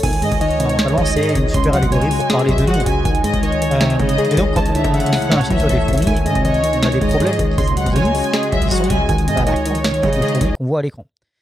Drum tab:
CC |x-----------------------------------------------------------------------------------------------|------------------------------------------------------------------------------------------------|------------------------------------------------------------------------------------------------|------------------------------------------------------------------------------------------------|
HH |x-----x-----x-----x-----x-----x-----x-----x-----x-----x-----x-----x-----x---x---x---x-----------|x-----x-----x-----x-----x-----x-----o-----x-----x-----x-----x-----x-----x---x---x---x-----------|x-----x-----x-----x-----x-----x-----x-----x-----x-----x-----x-----x-----x---x---x---x-----------|x-----x-----x-----x-----x---x---x---o-----x-----x-----x-----x-----x-----x-----------x--x--x--x--|
SD |------------------------------------------------o-----------------------------------------------|------------------------------------------------o-----------------------------------------------|------------------------------------------------o-----------------------------------------------|------------------------------------o-----------o-----------------------------------------------|
BD |o-----------------o-----------------------------------------o-----------------------o-----------|o-----------------o-----------------------------------------o-----o-----o-----------o-----------|o-----------------o-----------------------------------------o-----------------------o-----------|o-----------------o-----------------------------------------o-----o-----o-----------o-----------|

CC |------------------------------------------------------------------------------------------------|------------------------------------------------------------------------------------------------|------------------------------------------------------------------------------------------------|
HH |x-----x-----x-----x-----x-----x-----x-----x-----x-----x-----x-----x-----x---x---x---x-----------|x-----x-----x-----x-----x-----x-----o-----x-----x-----x-----x-----x-----x---x---x---x-----------|x-----x-----x-----x-----x-----x-----x-----x-----x-----x-----x-----x-----x---x---x---x-----------|
SD |------------------------------------------------o-----------------------------------------------|------------------------------------------------o-----------------------------------------------|------------------------------------------------o-----------------------------------------------|
BD |o-----------------o-----------------------------------------o-----------------------o-----------|o-----------------o-----------------------------------------o-----o-----o-----------o-----------|o-----------------o-----------------------------------------o-----------------------o-----------|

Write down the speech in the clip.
Donc, fondamentalement, c'est une super allégorie pour parler de nous, en fait. Euh, mais donc, quand on fait un film sur des fourmis, on, a des problèmes qui s'imposent à nous, qui sont bah, la quantité de fourmis qu'on voit à l'écran.